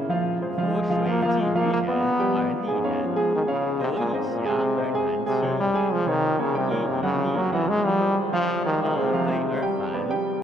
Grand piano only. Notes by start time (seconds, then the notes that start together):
0.09 F3 F4 F5
0.41 G#3 G#4 C5
0.58 F3 F4 F5
0.90 F3 F4 F5
1.06 F3 F4 F5
1.22 F3 F4 F5
1.55 F3 F4 F5
1.87 B3 B4 D5
2.19 G3 G4 G5
2.36 B3 B4 D5
2.67 G#3 G#4 G#5
2.84 C#4 C#5 F5
3.16 G#3 G#4 G#5
3.47 C#4 C#5 F5
3.80 C4 C5 D#5
3.96 G#3 G#4 G#5
4.13 C4 C5 D#5
4.45 G#3 G#4 G#5
4.78 C4 C5 D#5
4.94 G#3 G#4 G#5
5.26 G#3 G#4 G#5
5.42 C3 C5 C#5
5.74 G#3 G#4 G#5
6.06 C3 C5 C#5
6.38 A#3 A#4 C#5
6.55 G3 G4 G5
6.71 A#3 A#4 C#5
7.03 F#3 F#4 F#5
7.35 A#3 A#4 C#5
7.52 F#3 F#4 F#5
7.85 F3 F4 F5
8.00 G#3 G#4 C5
8.33 F3 F4 F5
8.64 G#3 G#4 C5
8.97 G#3 G#4 C5
9.13 F3 F4 F5
9.29 G#3 G#4 C5
9.62 G3 G4 G5
9.94 B3 B4 D5
10.09 G3 G4 G5